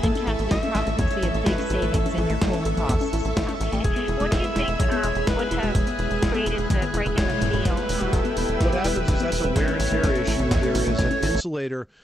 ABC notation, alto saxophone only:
X:1
M:4/4
L:1/16
Q:1/4=126
K:Emix
V:1 name="Alto saxophone"
A4 e4 c4 B4 | A2 A4 A8 z2 | G4 e4 c4 B3 F | G8 G4 c4 |
[K:Edor] B4 A4 G2 B6 | c8 z4 c4 |]